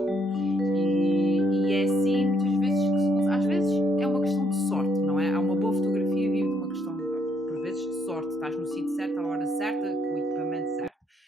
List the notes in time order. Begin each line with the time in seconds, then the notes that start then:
Already playing: B3 F#4 A4 D5
0.08 G3
0.34 D4
0.59 B4
0.85 D4
1.12 G3
1.38 G4
1.64 B4
1.90 D4
2.14 G3
2.41 D4
2.67 D5
2.93 D4
3.19 G3
3.44 A4
3.72 D5
3.98 D4
4.24 G3
4.51 D4
4.76 B4
5.03 D4
5.30 G3
5.57 F#4
5.83 B4
6.12 D4
6.42 C4
6.70 E4
6.99 A#4
7.28 E4
7.57 C4
7.87 A#4
8.16 E4
8.44 A#4
8.71 D4
8.99 B4
9.25 F#5
9.51 B4
9.78 F#4
10.04 B4
10.31 F#5
10.56 B4
10.83 F#3